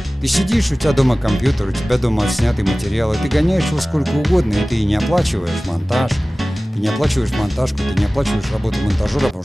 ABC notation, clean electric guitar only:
X:1
M:4/4
L:1/16
Q:"Swing" 1/4=129
K:C#phr
V:1 name="Clean electric guitar"
z2 [^E,G,C^E] z3 [E,G,CE] z3 [E,G,CE] z3 [E,G,CE] z | z2 [F,B,DF] z3 [F,B,DF] z3 [F,B,DF] z3 [F,B,DF] z | z2 [G,B,EG] z3 [G,B,EG] z3 [G,B,EG] z3 [G,B,EG] z | z2 [A,CFA] z3 [A,CFA] z3 [A,CFA] z3 [A,CFA] z |
z2 [G,C^EG] z3 [G,CEG] z3 [G,CEG] z3 [G,CEG] z |]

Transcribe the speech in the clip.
Ты сидишь, у тебя дома компьютер, у тебя дома отснятый материал, и ты гоняешь его сколько угодно, и ты не оплачиваешь монтаж, ты не оплачиваешь монтажку, ты не оплачиваешь работу монтажера, потому